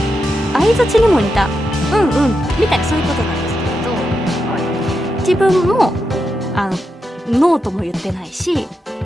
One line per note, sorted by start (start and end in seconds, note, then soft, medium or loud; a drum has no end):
0.00 0.14 C2 medium
0.00 0.57 D3 medium
0.00 0.58 A3 medium
0.00 0.58 D4 medium
0.00 0.58 G4 medium
0.00 0.23 A4 medium
0.23 0.50 D2 medium
0.23 0.97 G4 medium
0.23 open hi-hat medium
0.60 0.88 D2 medium
0.60 2.49 D3 medium
0.60 2.49 A3 medium
0.60 2.48 D4 medium
0.60 2.48 G4 medium
0.60 open hi-hat soft
0.97 1.25 D2 medium
0.97 1.71 A4 medium
0.97 kick medium
0.97 open hi-hat medium
1.35 1.63 D2 medium
1.35 kick medium
1.35 open hi-hat soft
1.72 2.02 D2 medium
1.72 2.10 A4 medium
1.72 open hi-hat medium
2.11 2.40 D2 medium
2.11 2.49 A4 medium
2.11 open hi-hat soft
2.49 6.52 E1 medium
2.49 6.54 E2 medium
2.49 6.56 B2 medium
2.49 6.56 E3 medium
2.49 6.57 G3 medium
2.49 6.58 B3 medium
2.49 3.39 E4 medium
2.49 kick medium
2.49 floor tom medium
2.49 crash medium
2.54 6.58 E4 medium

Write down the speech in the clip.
相づちにも似たうんうんみたいなそういうことなんですけれど、自分もあのノーとも言ってないし